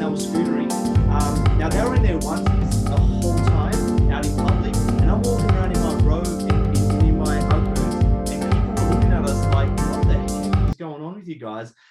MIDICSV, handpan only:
0, 0, Header, 1, 2, 480
1, 0, Start_track
1, 0, Key_signature, -2, "minor"
1, 0, Tempo, 504202
1, 906, Time_signature, 4, 2, 24, 8
1, 10214, End_track
2, 0, Start_track
2, 0, Title_t, "Handpan"
2, 0, Program_c, 0, 114
2, 86, Note_on_c, 0, 50, 98
2, 175, Note_off_c, 0, 50, 0
2, 184, Note_on_c, 0, 65, 75
2, 314, Note_off_c, 0, 65, 0
2, 328, Note_on_c, 0, 53, 73
2, 421, Note_off_c, 0, 53, 0
2, 424, Note_on_c, 0, 60, 92
2, 554, Note_off_c, 0, 60, 0
2, 569, Note_on_c, 0, 60, 76
2, 656, Note_off_c, 0, 60, 0
2, 807, Note_on_c, 0, 58, 74
2, 895, Note_off_c, 0, 58, 0
2, 905, Note_on_c, 0, 55, 101
2, 1042, Note_off_c, 0, 55, 0
2, 1147, Note_on_c, 0, 65, 102
2, 1275, Note_off_c, 0, 65, 0
2, 1386, Note_on_c, 0, 55, 100
2, 1464, Note_off_c, 0, 55, 0
2, 1628, Note_on_c, 0, 62, 99
2, 1705, Note_off_c, 0, 62, 0
2, 1869, Note_on_c, 0, 55, 101
2, 1996, Note_off_c, 0, 55, 0
2, 2012, Note_on_c, 0, 50, 105
2, 2098, Note_off_c, 0, 50, 0
2, 2251, Note_on_c, 0, 55, 99
2, 2303, Note_off_c, 0, 55, 0
2, 2490, Note_on_c, 0, 55, 77
2, 2577, Note_off_c, 0, 55, 0
2, 2729, Note_on_c, 0, 58, 81
2, 2782, Note_off_c, 0, 58, 0
2, 2825, Note_on_c, 0, 55, 102
2, 2962, Note_off_c, 0, 55, 0
2, 3066, Note_on_c, 0, 65, 105
2, 3195, Note_off_c, 0, 65, 0
2, 3305, Note_on_c, 0, 55, 104
2, 3383, Note_off_c, 0, 55, 0
2, 3546, Note_on_c, 0, 62, 98
2, 3624, Note_off_c, 0, 62, 0
2, 3787, Note_on_c, 0, 55, 99
2, 3915, Note_off_c, 0, 55, 0
2, 3931, Note_on_c, 0, 50, 105
2, 4017, Note_off_c, 0, 50, 0
2, 4171, Note_on_c, 0, 55, 103
2, 4222, Note_off_c, 0, 55, 0
2, 4411, Note_on_c, 0, 55, 77
2, 4497, Note_off_c, 0, 55, 0
2, 4650, Note_on_c, 0, 58, 80
2, 4702, Note_off_c, 0, 58, 0
2, 4746, Note_on_c, 0, 55, 105
2, 4882, Note_off_c, 0, 55, 0
2, 4986, Note_on_c, 0, 65, 98
2, 5115, Note_off_c, 0, 65, 0
2, 5226, Note_on_c, 0, 55, 101
2, 5303, Note_off_c, 0, 55, 0
2, 5465, Note_on_c, 0, 62, 104
2, 5543, Note_off_c, 0, 62, 0
2, 5704, Note_on_c, 0, 55, 102
2, 5834, Note_off_c, 0, 55, 0
2, 5847, Note_on_c, 0, 50, 102
2, 5936, Note_off_c, 0, 50, 0
2, 6086, Note_on_c, 0, 55, 105
2, 6140, Note_off_c, 0, 55, 0
2, 6326, Note_on_c, 0, 55, 77
2, 6415, Note_off_c, 0, 55, 0
2, 6566, Note_on_c, 0, 58, 80
2, 6620, Note_off_c, 0, 58, 0
2, 6661, Note_on_c, 0, 55, 102
2, 6800, Note_off_c, 0, 55, 0
2, 6902, Note_on_c, 0, 65, 106
2, 7033, Note_off_c, 0, 65, 0
2, 7144, Note_on_c, 0, 55, 102
2, 7223, Note_off_c, 0, 55, 0
2, 7383, Note_on_c, 0, 62, 101
2, 7462, Note_off_c, 0, 62, 0
2, 7623, Note_on_c, 0, 55, 104
2, 7754, Note_off_c, 0, 55, 0
2, 7766, Note_on_c, 0, 50, 97
2, 7855, Note_off_c, 0, 50, 0
2, 8006, Note_on_c, 0, 55, 99
2, 8060, Note_off_c, 0, 55, 0
2, 8245, Note_on_c, 0, 55, 80
2, 8334, Note_off_c, 0, 55, 0
2, 8485, Note_on_c, 0, 58, 80
2, 8540, Note_off_c, 0, 58, 0
2, 8582, Note_on_c, 0, 55, 105
2, 8720, Note_off_c, 0, 55, 0
2, 8823, Note_on_c, 0, 65, 100
2, 8954, Note_off_c, 0, 65, 0
2, 9062, Note_on_c, 0, 55, 105
2, 9142, Note_off_c, 0, 55, 0
2, 9303, Note_on_c, 0, 62, 106
2, 9382, Note_off_c, 0, 62, 0
2, 9544, Note_on_c, 0, 55, 104
2, 9674, Note_off_c, 0, 55, 0
2, 9688, Note_on_c, 0, 50, 97
2, 9776, Note_off_c, 0, 50, 0
2, 9927, Note_on_c, 0, 55, 96
2, 9981, Note_off_c, 0, 55, 0
2, 10167, Note_on_c, 0, 55, 77
2, 10214, Note_off_c, 0, 55, 0
2, 10214, End_track
0, 0, End_of_file